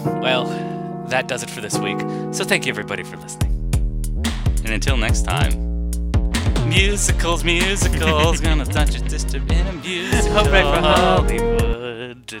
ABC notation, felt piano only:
X:1
M:4/4
L:1/8
Q:1/4=143
K:Ebm
V:1 name="Felt piano"
[E,G,B,F]8 | [E,A,CG]8 | z8 | z8 |
z8 | z8 | [E,G,B,F]8 |]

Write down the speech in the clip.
well, that does it for this week. So, thank you everybody for listening. And until next time. Musicals, musicals, gonna touch your sister in a musical. Hooray for Hollywood.